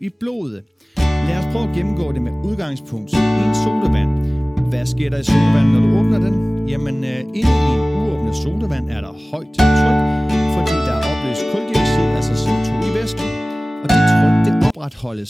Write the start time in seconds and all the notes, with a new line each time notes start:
0.97 D2 D3 A3 D4
1.01 F#4 A4
3.13 A1 A3 D4 F#4
3.17 A4
3.85 C#2
4.57 B1
5.27 A1 A2 E3 A3 C#4
5.31 E4 A4
7.42 D2 D3 A3 D4
7.46 F#4 A4
9.58 D2 D3 A3 D4 F#4 A4 F#5
10.29 A3 D4 F#4 A4
10.66 D4 F#4 A4 E5
11.01 A3 D4 F#4 A4 D5
11.38 D4 F#4 A4
11.74 A1 D3 A3 D4 F#4 A4
12.46 A3 D4 F#4 A4
12.82 D4 F#4 A4
13.17 A3 D4 F#4 A4
13.89 A1 A2 E3 A3 C#4 E4 A4 F#5
14.61 B1 A3 C#4 E4 A4